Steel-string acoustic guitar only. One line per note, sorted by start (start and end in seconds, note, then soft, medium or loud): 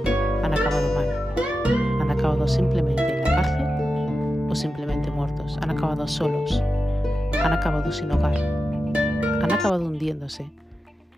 0.04 0.83 G2 medium
0.04 1.62 G3 medium
0.04 1.63 B3 medium
0.04 0.55 F4 medium
0.04 1.63 B4 medium
0.56 0.71 D4 medium
0.71 1.35 F4 soft
0.84 1.65 G2 medium
1.36 1.62 F4 medium
1.64 2.45 C3 medium
1.64 3.26 A#3 medium
2.17 3.23 A#4 medium
2.46 3.26 C3 medium
2.98 3.24 E4 medium
3.26 4.06 D3 medium
3.26 6.47 C4 medium
3.79 6.21 A4 medium
4.08 4.87 D3 medium
4.59 6.47 F#4 medium
4.88 5.69 D3 medium
5.71 6.47 D3 medium
6.23 6.48 A4 medium
6.51 7.31 G2 medium
6.51 9.70 B3 medium
7.04 9.70 B4 medium
7.32 8.12 G2 medium
7.85 9.45 F4 medium
8.13 8.94 G2 medium
8.95 9.70 G2 medium
9.45 9.60 D4 medium
9.60 9.70 F4 soft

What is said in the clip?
Han acabado mal. Han acabado simplemente en la cárcel o simplemente muertos. Han acabado solos. Han acabado sin hogar. Han acabado hundiéndose.